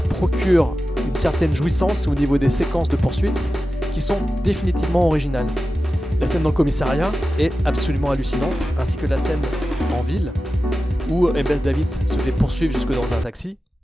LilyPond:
<<
  \new Staff \with { instrumentName = "Ambient pad" } { \time 4/4 \key b \minor \tempo 4 = 163 << { a'1 | d''1~ | d''1 | a'1~ |
a'1 | b'1~ | b'1 | b'1~ |
b'1 | } \\ { <b d' fis'>1~ | <b d' fis'>1~ | <b d' fis'>1~ | <b d' fis'>1~ |
<b d' fis'>1~ | <b d' fis'>1~ | <b d' fis'>1~ | <b d' fis'>1~ |
<b d' fis'>1 | } >> }
  \new Staff \with { instrumentName = "Synth stab" } { \time 4/4 \key b \minor r8. <a b d' fis'>16 r4. <a b d' fis'>16 r4 r16 | r8. <a b d' fis'>16 r4. <a b d' fis'>16 r4 r16 | r8. <a b d' fis'>16 r2 r16 <a b d' fis'>8.~ | <a b d' fis'>8. <a b d' fis'>16 r4. <a b d' fis'>16 r4 r16 |
r8. <a b d' fis'>16 r4. <a b d' fis'>16 r4 r16 | r8. <a b d' fis'>16 r4. <a b d' fis'>16 r4 r16 | r8. <a b d' fis'>16 r4. <a b d' fis'>16 r4 r16 | r8. <a b d' fis'>16 r4. <a b d' fis'>16 r4 r16 |
r8. <a b d' fis'>16 r4. <a b d' fis'>16 r4 r16 | }
  \new Staff \with { instrumentName = "Sub bass" } { \clef bass \time 4/4 \key b \minor b,,4. fis,,2 d,8 | b,,4. fis,,2 d,8 | b,,4. fis,,4.~ fis,,16 a,,16 fis,,8 | b,,4. fis,,2 d,8 |
b,,4. fis,,2 d,8 | b,,4. fis,,2 d,8 | b,,4. fis,,4 d,4~ d,16 r16 | b,,4. fis,,2 d,8 |
b,,4. fis,,2 d,8 | }
  \new DrumStaff \with { instrumentName = "Drums" } \drummode { \time 4/4 <bd cymr>16 sn16 <bd cymr>16 sn16 <cymr sn>16 sn16 <bd cymr>8 cymr16 cymr16 <cymr sn>8 <cymr sn>16 <cymr sn>16 <cymr sn>16 sn16 | <bd cymr>16 sn16 <bd cymr>8 <cymr sn>8 <bd cymr>16 sn16 cymr8 cymr16 sn16 <cymr sn>8 cymr16 sn16 | <bd cymr>16 sn16 <bd cymr>16 sn16 <cymr sn>16 sn16 <cymr sn>8 cymr16 <cymr sn>8 cymr16 <cymr sn>8 cymr16 cymr16 | <bd cymr>16 sn16 <bd cymr>8 <cymr sn>8 <bd cymr>16 sn16 cymr8 cymr16 sn16 <cymr sn>8 cymr16 sn16 |
<bd cymr>16 sn16 <bd cymr>16 sn16 <cymr sn>16 sn16 <bd cymr>8 cymr16 cymr16 <cymr sn>8 <cymr sn>16 <cymr sn>16 <cymr sn>16 sn16 | <bd cymr>16 sn16 <bd cymr>8 <cymr sn>8 <bd cymr>16 sn16 cymr8 <cymr sn>16 <cymr sn>16 <cymr sn>16 <cymr sn>16 cymr16 sn16 | <bd cymr>16 sn16 <bd cymr>16 sn16 <cymr sn>16 sn16 <cymr sn>16 <cymr sn>16 <cymr sn>16 <cymr sn>16 <cymr sn>16 <cymr sn>16 cymr8 <bd cymr>16 cymr16 | <bd cymr>16 sn16 <bd cymr>8 <cymr sn>8 <bd cymr>16 sn16 cymr8 cymr16 sn16 <cymr sn>8 cymr16 sn16 |
<bd cymr>16 sn16 <bd cymr>16 sn16 <cymr sn>16 sn16 <bd cymr>8 cymr16 cymr16 <cymr sn>8 <cymr sn>16 <cymr sn>16 <cymr sn>8 | }
>>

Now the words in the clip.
procure une certaine jouissance au niveau des séquences de poursuite qui sont définitivement originales. La scène dans le commissariat est absolument hallucinante, ainsi que la scène en ville où Mbs Davids se fait poursuivre jusque dans un taxi